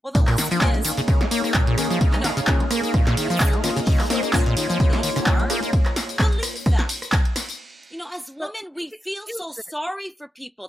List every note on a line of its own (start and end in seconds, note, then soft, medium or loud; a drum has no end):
0.15 0.26 A#2 medium
0.15 5.73 A#3 medium
0.15 kick loud
0.15 closed hi-hat medium
0.15 tambourine soft
0.27 0.36 A#2 loud
0.27 5.73 D#4 medium
0.27 cross-stick medium
0.27 clap soft
0.27 open hi-hat medium
0.38 0.49 D#3 medium
0.38 snare medium
0.38 open hi-hat loud
0.38 ride medium
0.38 tambourine medium
0.50 0.60 F3 loud
0.50 5.73 F5 medium
0.50 closed hi-hat soft
0.50 tambourine soft
0.61 0.76 C#3 medium
0.61 0.75 A#3 medium
0.61 0.75 C#4 medium
0.61 0.75 F4 medium
0.61 3.30 C#5 medium
0.61 kick loud
0.61 cross-stick soft
0.61 clap loud
0.61 closed hi-hat medium
0.61 tambourine soft
0.74 0.83 A#3 medium
0.74 5.73 G#4 medium
0.74 closed hi-hat soft
0.85 0.92 D#3 medium
0.85 open hi-hat loud
0.85 ride medium
0.85 tambourine medium
0.97 1.01 C#3 loud
0.97 closed hi-hat soft
0.97 tambourine soft
1.08 1.22 C#3 medium
1.08 kick loud
1.08 cross-stick medium
1.08 closed hi-hat medium
1.08 tambourine soft
1.21 1.27 A#3 medium
1.21 snare medium
1.21 closed hi-hat soft
1.31 1.42 A#3 loud
1.31 open hi-hat loud
1.31 ride medium
1.31 tambourine medium
1.44 1.53 A#3 medium
1.44 cross-stick soft
1.44 closed hi-hat soft
1.44 tambourine soft
1.54 1.65 A#2 medium
1.54 kick loud
1.54 clap loud
1.54 closed hi-hat medium
1.54 tambourine soft
1.67 1.76 A#2 loud
1.67 closed hi-hat soft
1.78 1.88 D#3 medium
1.78 1.92 A#3 medium
1.78 1.92 C#4 medium
1.78 1.92 G#4 medium
1.78 cross-stick medium
1.78 open hi-hat loud
1.78 ride medium
1.78 tambourine medium
1.90 1.99 F3 loud
1.90 closed hi-hat soft
1.90 tambourine soft
2.01 2.15 C#3 medium
2.01 kick loud
2.01 closed hi-hat medium
2.01 tambourine soft
2.13 2.22 A#3 medium
2.13 cross-stick medium
2.13 clap soft
2.13 closed hi-hat soft
2.24 2.31 D#3 medium
2.24 snare medium
2.24 open hi-hat loud
2.24 ride medium
2.24 tambourine medium
2.37 2.40 C#3 loud
2.37 closed hi-hat soft
2.37 tambourine soft
2.47 2.62 C#3 medium
2.47 2.61 A#3 medium
2.47 2.61 C#4 medium
2.47 2.61 F4 loud
2.47 kick loud
2.47 cross-stick soft
2.47 snare medium
2.47 clap loud
2.47 closed hi-hat medium
2.47 tambourine soft
2.60 2.66 A#3 medium
2.60 closed hi-hat soft
2.71 2.81 A#3 loud
2.71 cross-stick medium
2.71 open hi-hat loud
2.71 ride medium
2.71 tambourine medium
2.83 2.92 A#3 medium
2.83 closed hi-hat soft
2.83 tambourine soft
2.94 3.05 A#2 medium
2.94 kick loud
2.94 cross-stick medium
2.94 closed hi-hat medium
2.94 tambourine soft
3.06 3.15 A#2 loud
3.06 snare medium
3.06 clap soft
3.06 closed hi-hat soft
3.16 3.28 D#3 medium
3.16 5.73 D#5 medium
3.16 open hi-hat loud
3.16 ride medium
3.16 tambourine medium
3.30 3.39 F3 loud
3.30 cross-stick soft
3.30 closed hi-hat soft
3.30 tambourine soft
3.40 3.55 C#3 medium
3.40 kick loud
3.40 clap loud
3.40 closed hi-hat medium
3.40 tambourine soft
3.53 3.62 A#3 medium
3.53 closed hi-hat soft
3.64 3.71 D#3 medium
3.64 3.78 A#3 medium
3.64 3.78 C#4 medium
3.64 3.78 F4 medium
3.64 cross-stick medium
3.64 snare soft
3.64 open hi-hat loud
3.64 ride medium
3.64 tambourine medium
3.76 3.80 C#3 loud
3.76 closed hi-hat soft
3.76 tambourine soft
3.87 4.01 C#3 medium
3.87 5.71 A#3 medium
3.87 5.71 F4 medium
3.87 5.71 C#5 medium
3.87 kick loud
3.87 closed hi-hat medium
3.87 tambourine soft
3.99 4.06 A#3 medium
3.99 cross-stick medium
3.99 clap soft
3.99 open hi-hat medium
4.10 4.21 A#3 loud
4.10 snare medium
4.10 open hi-hat loud
4.10 ride medium
4.10 tambourine medium
4.23 4.32 A#3 medium
4.23 closed hi-hat soft
4.23 tambourine soft
4.33 4.44 A#2 medium
4.33 4.47 A#3 medium
4.33 4.47 C#4 medium
4.33 4.47 F4 medium
4.33 kick loud
4.33 cross-stick soft
4.33 clap loud
4.33 closed hi-hat medium
4.33 tambourine soft
4.46 4.55 A#2 loud
4.46 closed hi-hat soft
4.57 4.67 D#3 medium
4.57 open hi-hat loud
4.57 ride medium
4.57 tambourine medium
4.70 4.78 F3 loud
4.70 closed hi-hat soft
4.70 tambourine soft
4.80 4.94 C#3 medium
4.80 kick loud
4.80 cross-stick medium
4.80 closed hi-hat medium
4.80 tambourine soft
4.93 5.01 A#3 medium
4.93 snare medium
4.93 closed hi-hat soft
5.03 5.10 D#3 medium
5.03 open hi-hat loud
5.03 ride medium
5.03 tambourine medium
5.16 5.20 C#3 loud
5.16 cross-stick soft
5.16 closed hi-hat soft
5.16 tambourine soft
5.26 5.41 C#3 medium
5.26 kick loud
5.26 clap loud
5.26 closed hi-hat medium
5.26 tambourine soft
5.39 5.45 A#3 medium
5.39 closed hi-hat soft
5.50 5.64 A#3 medium
5.50 5.60 A#3 loud
5.50 5.64 C#4 medium
5.50 5.64 G#4 medium
5.50 cross-stick medium
5.50 open hi-hat loud
5.50 ride medium
5.50 tambourine medium
5.63 5.71 A#3 medium
5.63 closed hi-hat soft
5.63 tambourine soft
5.73 kick loud
5.73 closed hi-hat medium
5.73 tambourine soft
5.86 cross-stick medium
5.86 clap soft
5.86 closed hi-hat soft
5.96 snare medium
5.96 open hi-hat loud
5.96 ride medium
5.96 tambourine medium
6.09 closed hi-hat soft
6.09 tambourine soft
6.19 kick loud
6.19 cross-stick soft
6.19 snare medium
6.19 clap loud
6.19 closed hi-hat medium
6.19 tambourine soft
6.32 closed hi-hat soft
6.43 cross-stick medium
6.43 open hi-hat loud
6.43 ride medium
6.43 tambourine medium
6.56 closed hi-hat soft
6.56 tambourine soft
6.66 kick loud
6.66 cross-stick medium
6.66 closed hi-hat medium
6.66 tambourine soft
6.78 snare medium
6.78 clap soft
6.78 closed hi-hat soft
6.89 open hi-hat loud
6.89 ride medium
6.89 tambourine medium
7.02 cross-stick soft
7.02 closed hi-hat soft
7.02 tambourine soft
7.12 kick loud
7.12 clap loud
7.12 closed hi-hat medium
7.12 tambourine soft
7.25 closed hi-hat soft
7.36 cross-stick medium
7.36 snare soft
7.36 open hi-hat loud
7.36 ride medium
7.36 tambourine medium
7.49 closed hi-hat soft
7.49 tambourine soft